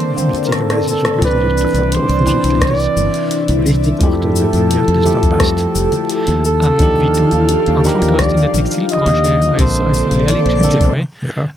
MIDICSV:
0, 0, Header, 1, 6, 480
1, 0, Start_track
1, 0, Key_signature, 0, "major"
1, 0, Tempo, 697674
1, 836, Time_signature, 4, 2, 24, 8
1, 7525, End_track
2, 0, Start_track
2, 0, Title_t, "Muted trumpet"
2, 0, Program_c, 0, 59
2, 0, Note_on_c, 0, 72, 121
2, 310, Note_off_c, 0, 72, 0
2, 314, Note_on_c, 0, 70, 61
2, 375, Note_on_c, 0, 69, 85
2, 386, Note_off_c, 0, 70, 0
2, 606, Note_off_c, 0, 69, 0
2, 615, Note_on_c, 0, 69, 89
2, 829, Note_off_c, 0, 69, 0
2, 856, Note_on_c, 0, 71, 105
2, 1329, Note_on_c, 0, 72, 107
2, 1340, Note_off_c, 0, 71, 0
2, 1811, Note_on_c, 0, 74, 108
2, 1821, Note_off_c, 0, 72, 0
2, 2523, Note_off_c, 0, 74, 0
2, 2772, Note_on_c, 0, 69, 104
2, 4177, Note_off_c, 0, 69, 0
2, 4205, Note_on_c, 0, 69, 87
2, 4424, Note_off_c, 0, 69, 0
2, 4442, Note_on_c, 0, 69, 121
2, 5403, Note_on_c, 0, 70, 95
2, 5414, Note_off_c, 0, 69, 0
2, 5647, Note_on_c, 0, 74, 111
2, 5657, Note_off_c, 0, 70, 0
2, 5936, Note_off_c, 0, 74, 0
2, 6129, Note_on_c, 0, 75, 121
2, 6575, Note_off_c, 0, 75, 0
2, 6602, Note_on_c, 0, 72, 113
2, 7078, Note_on_c, 0, 74, 105
2, 7088, Note_off_c, 0, 72, 0
2, 7525, Note_off_c, 0, 74, 0
2, 7525, End_track
3, 0, Start_track
3, 0, Title_t, "Analog synth pad"
3, 0, Program_c, 1, 89
3, 0, Note_on_c, 1, 58, 82
3, 0, Note_on_c, 1, 69, 78
3, 0, Note_on_c, 1, 72, 81
3, 0, Note_on_c, 1, 74, 96
3, 813, Note_off_c, 1, 72, 0
3, 813, Note_off_c, 1, 74, 0
3, 814, Note_off_c, 1, 58, 0
3, 814, Note_off_c, 1, 69, 0
3, 839, Note_on_c, 1, 48, 81
3, 840, Note_on_c, 1, 62, 79
3, 841, Note_on_c, 1, 64, 97
3, 841, Note_on_c, 1, 74, 80
3, 2738, Note_off_c, 1, 48, 0
3, 2739, Note_off_c, 1, 62, 0
3, 2739, Note_off_c, 1, 74, 0
3, 2766, Note_on_c, 1, 67, 74
3, 2767, Note_on_c, 1, 53, 88
3, 2767, Note_on_c, 1, 69, 92
3, 4411, Note_off_c, 1, 64, 0
3, 4424, Note_off_c, 1, 67, 0
3, 4425, Note_off_c, 1, 53, 0
3, 4425, Note_off_c, 1, 69, 0
3, 4442, Note_on_c, 1, 65, 80
3, 4442, Note_on_c, 1, 67, 95
3, 4443, Note_on_c, 1, 51, 87
3, 4448, Note_on_c, 1, 77, 78
3, 6577, Note_off_c, 1, 65, 0
3, 6578, Note_off_c, 1, 51, 0
3, 6578, Note_off_c, 1, 67, 0
3, 6580, Note_off_c, 1, 77, 0
3, 6598, Note_on_c, 1, 58, 84
3, 6599, Note_on_c, 1, 69, 79
3, 6599, Note_on_c, 1, 72, 79
3, 6601, Note_on_c, 1, 74, 95
3, 7525, Note_off_c, 1, 58, 0
3, 7525, Note_off_c, 1, 69, 0
3, 7525, Note_off_c, 1, 72, 0
3, 7525, Note_off_c, 1, 74, 0
3, 7525, End_track
4, 0, Start_track
4, 0, Title_t, "Tine electric piano"
4, 0, Program_c, 2, 4
4, 0, Control_c, 2, 64, 127
4, 0, Note_on_c, 2, 50, 75
4, 0, Note_on_c, 2, 58, 73
4, 0, Note_on_c, 2, 60, 73
4, 0, Note_on_c, 2, 69, 83
4, 100, Note_off_c, 2, 50, 0
4, 100, Note_on_c, 2, 50, 79
4, 112, Note_off_c, 2, 58, 0
4, 112, Note_on_c, 2, 58, 73
4, 122, Note_off_c, 2, 60, 0
4, 122, Note_on_c, 2, 60, 72
4, 133, Note_on_c, 2, 72, 84
4, 799, Note_off_c, 2, 50, 0
4, 805, Note_off_c, 2, 58, 0
4, 810, Note_off_c, 2, 60, 0
4, 816, Note_off_c, 2, 72, 0
4, 820, Note_on_c, 2, 52, 86
4, 832, Note_on_c, 2, 60, 79
4, 842, Note_on_c, 2, 62, 85
4, 844, Control_c, 2, 64, 0
4, 845, Note_off_c, 2, 69, 0
4, 854, Note_on_c, 2, 74, 98
4, 984, Control_c, 2, 64, 127
4, 1519, Note_off_c, 2, 52, 0
4, 1525, Note_off_c, 2, 60, 0
4, 1530, Note_off_c, 2, 62, 0
4, 1536, Note_off_c, 2, 74, 0
4, 1547, Note_on_c, 2, 52, 80
4, 1553, Note_on_c, 2, 60, 77
4, 1560, Note_on_c, 2, 62, 75
4, 1564, Note_on_c, 2, 71, 91
4, 1649, Note_off_c, 2, 52, 0
4, 1652, Note_off_c, 2, 60, 0
4, 1656, Note_off_c, 2, 62, 0
4, 1657, Note_off_c, 2, 71, 0
4, 2743, Note_on_c, 2, 53, 90
4, 2755, Note_on_c, 2, 57, 85
4, 2764, Control_c, 2, 64, 0
4, 2764, Note_on_c, 2, 64, 83
4, 2776, Note_on_c, 2, 67, 102
4, 2867, Control_c, 2, 64, 127
4, 3441, Note_off_c, 2, 53, 0
4, 3447, Note_off_c, 2, 57, 0
4, 3451, Note_off_c, 2, 64, 0
4, 3457, Note_off_c, 2, 67, 0
4, 3467, Note_on_c, 2, 53, 85
4, 3474, Note_on_c, 2, 57, 78
4, 3477, Note_on_c, 2, 64, 77
4, 3485, Note_on_c, 2, 67, 87
4, 3569, Note_off_c, 2, 53, 0
4, 3572, Note_off_c, 2, 57, 0
4, 3574, Note_off_c, 2, 64, 0
4, 3578, Note_off_c, 2, 67, 0
4, 4443, Control_c, 2, 64, 0
4, 4571, Control_c, 2, 64, 127
4, 4665, Note_on_c, 2, 53, 87
4, 4674, Note_on_c, 2, 62, 86
4, 4686, Note_on_c, 2, 63, 90
4, 4697, Note_on_c, 2, 67, 107
4, 5362, Note_off_c, 2, 53, 0
4, 5366, Note_off_c, 2, 62, 0
4, 5372, Note_off_c, 2, 63, 0
4, 5378, Note_off_c, 2, 67, 0
4, 5392, Note_on_c, 2, 53, 87
4, 5400, Note_on_c, 2, 62, 74
4, 5404, Note_on_c, 2, 63, 77
4, 5410, Note_on_c, 2, 67, 100
4, 5492, Note_off_c, 2, 53, 0
4, 5495, Note_off_c, 2, 62, 0
4, 5497, Note_off_c, 2, 63, 0
4, 5500, Note_off_c, 2, 67, 0
4, 6579, Note_on_c, 2, 50, 96
4, 6590, Note_on_c, 2, 58, 86
4, 6600, Note_on_c, 2, 60, 85
4, 6605, Control_c, 2, 64, 0
4, 6612, Note_on_c, 2, 69, 101
4, 6722, Control_c, 2, 64, 127
4, 7278, Note_off_c, 2, 50, 0
4, 7284, Note_off_c, 2, 58, 0
4, 7289, Note_off_c, 2, 60, 0
4, 7295, Note_off_c, 2, 69, 0
4, 7308, Note_on_c, 2, 50, 84
4, 7312, Note_on_c, 2, 58, 75
4, 7316, Note_on_c, 2, 60, 77
4, 7323, Note_on_c, 2, 69, 96
4, 7409, Note_off_c, 2, 50, 0
4, 7412, Note_off_c, 2, 58, 0
4, 7413, Note_off_c, 2, 60, 0
4, 7417, Note_off_c, 2, 69, 0
4, 7525, End_track
5, 0, Start_track
5, 0, Title_t, "Fingered electric bass"
5, 0, Program_c, 3, 33
5, 839, Note_on_c, 3, 36, 93
5, 1130, Note_off_c, 3, 36, 0
5, 1197, Note_on_c, 3, 36, 85
5, 1352, Note_off_c, 3, 36, 0
5, 1439, Note_on_c, 3, 36, 93
5, 1593, Note_off_c, 3, 36, 0
5, 1680, Note_on_c, 3, 36, 97
5, 1970, Note_off_c, 3, 36, 0
5, 2040, Note_on_c, 3, 31, 93
5, 2116, Note_off_c, 3, 31, 0
5, 2401, Note_on_c, 3, 36, 112
5, 2691, Note_off_c, 3, 36, 0
5, 2759, Note_on_c, 3, 41, 100
5, 3050, Note_off_c, 3, 41, 0
5, 3119, Note_on_c, 3, 41, 85
5, 3273, Note_off_c, 3, 41, 0
5, 3357, Note_on_c, 3, 41, 99
5, 3512, Note_off_c, 3, 41, 0
5, 3600, Note_on_c, 3, 41, 94
5, 3890, Note_off_c, 3, 41, 0
5, 3958, Note_on_c, 3, 29, 98
5, 4035, Note_off_c, 3, 29, 0
5, 4320, Note_on_c, 3, 39, 112
5, 4611, Note_off_c, 3, 39, 0
5, 4678, Note_on_c, 3, 39, 105
5, 4970, Note_off_c, 3, 39, 0
5, 5038, Note_on_c, 3, 39, 85
5, 5193, Note_off_c, 3, 39, 0
5, 5280, Note_on_c, 3, 39, 102
5, 5434, Note_off_c, 3, 39, 0
5, 5517, Note_on_c, 3, 39, 97
5, 5809, Note_off_c, 3, 39, 0
5, 5876, Note_on_c, 3, 34, 94
5, 5954, Note_off_c, 3, 34, 0
5, 6237, Note_on_c, 3, 39, 110
5, 6529, Note_off_c, 3, 39, 0
5, 6598, Note_on_c, 3, 34, 102
5, 6890, Note_off_c, 3, 34, 0
5, 6958, Note_on_c, 3, 34, 84
5, 7112, Note_off_c, 3, 34, 0
5, 7196, Note_on_c, 3, 34, 106
5, 7351, Note_off_c, 3, 34, 0
5, 7437, Note_on_c, 3, 34, 93
5, 7525, Note_off_c, 3, 34, 0
5, 7525, End_track
6, 0, Start_track
6, 0, Title_t, "Drums"
6, 2, Note_on_c, 9, 42, 30
6, 71, Note_off_c, 9, 42, 0
6, 118, Note_on_c, 9, 63, 53
6, 122, Note_on_c, 9, 69, 81
6, 187, Note_off_c, 9, 63, 0
6, 191, Note_off_c, 9, 69, 0
6, 229, Note_on_c, 9, 64, 80
6, 238, Note_on_c, 9, 42, 30
6, 241, Note_on_c, 9, 69, 31
6, 298, Note_off_c, 9, 64, 0
6, 307, Note_off_c, 9, 42, 0
6, 310, Note_off_c, 9, 69, 0
6, 360, Note_on_c, 9, 37, 62
6, 360, Note_on_c, 9, 42, 68
6, 363, Note_on_c, 9, 69, 42
6, 429, Note_off_c, 9, 37, 0
6, 429, Note_off_c, 9, 42, 0
6, 432, Note_off_c, 9, 69, 0
6, 482, Note_on_c, 9, 37, 58
6, 482, Note_on_c, 9, 42, 46
6, 485, Note_on_c, 9, 69, 27
6, 551, Note_off_c, 9, 37, 0
6, 551, Note_off_c, 9, 42, 0
6, 554, Note_off_c, 9, 69, 0
6, 603, Note_on_c, 9, 69, 74
6, 672, Note_off_c, 9, 69, 0
6, 722, Note_on_c, 9, 37, 76
6, 722, Note_on_c, 9, 42, 32
6, 724, Note_on_c, 9, 69, 30
6, 790, Note_off_c, 9, 37, 0
6, 790, Note_off_c, 9, 42, 0
6, 793, Note_off_c, 9, 69, 0
6, 840, Note_on_c, 9, 36, 120
6, 840, Note_on_c, 9, 42, 65
6, 843, Note_on_c, 9, 69, 43
6, 909, Note_off_c, 9, 36, 0
6, 909, Note_off_c, 9, 42, 0
6, 912, Note_off_c, 9, 69, 0
6, 1083, Note_on_c, 9, 69, 78
6, 1152, Note_off_c, 9, 69, 0
6, 1201, Note_on_c, 9, 42, 33
6, 1204, Note_on_c, 9, 69, 35
6, 1270, Note_off_c, 9, 42, 0
6, 1273, Note_off_c, 9, 69, 0
6, 1321, Note_on_c, 9, 42, 71
6, 1324, Note_on_c, 9, 69, 47
6, 1390, Note_off_c, 9, 42, 0
6, 1393, Note_off_c, 9, 69, 0
6, 1441, Note_on_c, 9, 42, 32
6, 1510, Note_off_c, 9, 42, 0
6, 1560, Note_on_c, 9, 64, 97
6, 1561, Note_on_c, 9, 69, 72
6, 1628, Note_off_c, 9, 64, 0
6, 1630, Note_off_c, 9, 69, 0
6, 1679, Note_on_c, 9, 42, 47
6, 1682, Note_on_c, 9, 69, 32
6, 1748, Note_off_c, 9, 42, 0
6, 1751, Note_off_c, 9, 69, 0
6, 1795, Note_on_c, 9, 63, 68
6, 1799, Note_on_c, 9, 36, 111
6, 1800, Note_on_c, 9, 37, 79
6, 1800, Note_on_c, 9, 42, 69
6, 1803, Note_on_c, 9, 69, 43
6, 1864, Note_off_c, 9, 63, 0
6, 1868, Note_off_c, 9, 36, 0
6, 1869, Note_off_c, 9, 37, 0
6, 1869, Note_off_c, 9, 42, 0
6, 1872, Note_off_c, 9, 69, 0
6, 1923, Note_on_c, 9, 69, 29
6, 1992, Note_off_c, 9, 69, 0
6, 2043, Note_on_c, 9, 69, 80
6, 2044, Note_on_c, 9, 63, 64
6, 2112, Note_off_c, 9, 63, 0
6, 2112, Note_off_c, 9, 69, 0
6, 2160, Note_on_c, 9, 42, 33
6, 2163, Note_on_c, 9, 69, 32
6, 2229, Note_off_c, 9, 42, 0
6, 2232, Note_off_c, 9, 69, 0
6, 2277, Note_on_c, 9, 42, 70
6, 2280, Note_on_c, 9, 69, 46
6, 2346, Note_off_c, 9, 42, 0
6, 2349, Note_off_c, 9, 69, 0
6, 2396, Note_on_c, 9, 42, 47
6, 2399, Note_on_c, 9, 69, 32
6, 2465, Note_off_c, 9, 42, 0
6, 2468, Note_off_c, 9, 69, 0
6, 2519, Note_on_c, 9, 69, 79
6, 2588, Note_off_c, 9, 69, 0
6, 2640, Note_on_c, 9, 69, 33
6, 2709, Note_off_c, 9, 69, 0
6, 2756, Note_on_c, 9, 42, 64
6, 2759, Note_on_c, 9, 36, 125
6, 2759, Note_on_c, 9, 69, 44
6, 2825, Note_off_c, 9, 42, 0
6, 2828, Note_off_c, 9, 36, 0
6, 2828, Note_off_c, 9, 69, 0
6, 2998, Note_on_c, 9, 69, 85
6, 3066, Note_off_c, 9, 69, 0
6, 3118, Note_on_c, 9, 42, 32
6, 3121, Note_on_c, 9, 69, 35
6, 3187, Note_off_c, 9, 42, 0
6, 3190, Note_off_c, 9, 69, 0
6, 3238, Note_on_c, 9, 42, 68
6, 3241, Note_on_c, 9, 69, 47
6, 3307, Note_off_c, 9, 42, 0
6, 3310, Note_off_c, 9, 69, 0
6, 3357, Note_on_c, 9, 42, 32
6, 3426, Note_off_c, 9, 42, 0
6, 3478, Note_on_c, 9, 64, 92
6, 3481, Note_on_c, 9, 69, 75
6, 3546, Note_off_c, 9, 64, 0
6, 3550, Note_off_c, 9, 69, 0
6, 3598, Note_on_c, 9, 42, 45
6, 3600, Note_on_c, 9, 36, 105
6, 3601, Note_on_c, 9, 69, 35
6, 3667, Note_off_c, 9, 42, 0
6, 3668, Note_off_c, 9, 36, 0
6, 3670, Note_off_c, 9, 69, 0
6, 3715, Note_on_c, 9, 37, 79
6, 3715, Note_on_c, 9, 42, 66
6, 3718, Note_on_c, 9, 69, 44
6, 3719, Note_on_c, 9, 36, 126
6, 3722, Note_on_c, 9, 63, 72
6, 3783, Note_off_c, 9, 37, 0
6, 3783, Note_off_c, 9, 42, 0
6, 3786, Note_off_c, 9, 69, 0
6, 3787, Note_off_c, 9, 36, 0
6, 3791, Note_off_c, 9, 63, 0
6, 3838, Note_on_c, 9, 69, 29
6, 3907, Note_off_c, 9, 69, 0
6, 3957, Note_on_c, 9, 69, 85
6, 3961, Note_on_c, 9, 63, 57
6, 4026, Note_off_c, 9, 69, 0
6, 4030, Note_off_c, 9, 63, 0
6, 4073, Note_on_c, 9, 42, 29
6, 4073, Note_on_c, 9, 64, 84
6, 4076, Note_on_c, 9, 69, 35
6, 4142, Note_off_c, 9, 42, 0
6, 4142, Note_off_c, 9, 64, 0
6, 4145, Note_off_c, 9, 69, 0
6, 4193, Note_on_c, 9, 42, 66
6, 4196, Note_on_c, 9, 69, 50
6, 4262, Note_off_c, 9, 42, 0
6, 4265, Note_off_c, 9, 69, 0
6, 4313, Note_on_c, 9, 42, 44
6, 4316, Note_on_c, 9, 69, 32
6, 4382, Note_off_c, 9, 42, 0
6, 4384, Note_off_c, 9, 69, 0
6, 4435, Note_on_c, 9, 69, 85
6, 4504, Note_off_c, 9, 69, 0
6, 4556, Note_on_c, 9, 69, 34
6, 4625, Note_off_c, 9, 69, 0
6, 4672, Note_on_c, 9, 42, 61
6, 4675, Note_on_c, 9, 69, 43
6, 4678, Note_on_c, 9, 36, 124
6, 4741, Note_off_c, 9, 42, 0
6, 4744, Note_off_c, 9, 69, 0
6, 4747, Note_off_c, 9, 36, 0
6, 4915, Note_on_c, 9, 69, 82
6, 4983, Note_off_c, 9, 69, 0
6, 5031, Note_on_c, 9, 42, 31
6, 5034, Note_on_c, 9, 69, 37
6, 5100, Note_off_c, 9, 42, 0
6, 5103, Note_off_c, 9, 69, 0
6, 5151, Note_on_c, 9, 42, 69
6, 5154, Note_on_c, 9, 69, 50
6, 5220, Note_off_c, 9, 42, 0
6, 5223, Note_off_c, 9, 69, 0
6, 5273, Note_on_c, 9, 42, 32
6, 5342, Note_off_c, 9, 42, 0
6, 5396, Note_on_c, 9, 69, 79
6, 5400, Note_on_c, 9, 64, 95
6, 5465, Note_off_c, 9, 69, 0
6, 5469, Note_off_c, 9, 64, 0
6, 5516, Note_on_c, 9, 42, 46
6, 5519, Note_on_c, 9, 69, 33
6, 5585, Note_off_c, 9, 42, 0
6, 5588, Note_off_c, 9, 69, 0
6, 5634, Note_on_c, 9, 37, 79
6, 5634, Note_on_c, 9, 42, 63
6, 5637, Note_on_c, 9, 69, 45
6, 5638, Note_on_c, 9, 36, 115
6, 5645, Note_on_c, 9, 63, 70
6, 5702, Note_off_c, 9, 37, 0
6, 5702, Note_off_c, 9, 42, 0
6, 5705, Note_off_c, 9, 69, 0
6, 5707, Note_off_c, 9, 36, 0
6, 5714, Note_off_c, 9, 63, 0
6, 5759, Note_on_c, 9, 69, 33
6, 5828, Note_off_c, 9, 69, 0
6, 5877, Note_on_c, 9, 69, 89
6, 5883, Note_on_c, 9, 63, 60
6, 5946, Note_off_c, 9, 69, 0
6, 5951, Note_off_c, 9, 63, 0
6, 5996, Note_on_c, 9, 42, 29
6, 5999, Note_on_c, 9, 69, 36
6, 6065, Note_off_c, 9, 42, 0
6, 6068, Note_off_c, 9, 69, 0
6, 6117, Note_on_c, 9, 42, 66
6, 6119, Note_on_c, 9, 69, 49
6, 6185, Note_off_c, 9, 42, 0
6, 6188, Note_off_c, 9, 69, 0
6, 6235, Note_on_c, 9, 42, 42
6, 6238, Note_on_c, 9, 69, 33
6, 6304, Note_off_c, 9, 42, 0
6, 6307, Note_off_c, 9, 69, 0
6, 6359, Note_on_c, 9, 69, 77
6, 6427, Note_off_c, 9, 69, 0
6, 6479, Note_on_c, 9, 69, 34
6, 6548, Note_off_c, 9, 69, 0
6, 6596, Note_on_c, 9, 42, 59
6, 6597, Note_on_c, 9, 36, 121
6, 6599, Note_on_c, 9, 69, 47
6, 6665, Note_off_c, 9, 42, 0
6, 6666, Note_off_c, 9, 36, 0
6, 6668, Note_off_c, 9, 69, 0
6, 6838, Note_on_c, 9, 69, 80
6, 6906, Note_off_c, 9, 69, 0
6, 6957, Note_on_c, 9, 42, 31
6, 6960, Note_on_c, 9, 69, 35
6, 7025, Note_off_c, 9, 42, 0
6, 7028, Note_off_c, 9, 69, 0
6, 7075, Note_on_c, 9, 42, 67
6, 7078, Note_on_c, 9, 69, 51
6, 7144, Note_off_c, 9, 42, 0
6, 7146, Note_off_c, 9, 69, 0
6, 7195, Note_on_c, 9, 42, 28
6, 7263, Note_off_c, 9, 42, 0
6, 7313, Note_on_c, 9, 69, 78
6, 7319, Note_on_c, 9, 64, 90
6, 7382, Note_off_c, 9, 69, 0
6, 7388, Note_off_c, 9, 64, 0
6, 7436, Note_on_c, 9, 42, 41
6, 7437, Note_on_c, 9, 36, 103
6, 7439, Note_on_c, 9, 69, 34
6, 7505, Note_off_c, 9, 42, 0
6, 7506, Note_off_c, 9, 36, 0
6, 7508, Note_off_c, 9, 69, 0
6, 7525, End_track
0, 0, End_of_file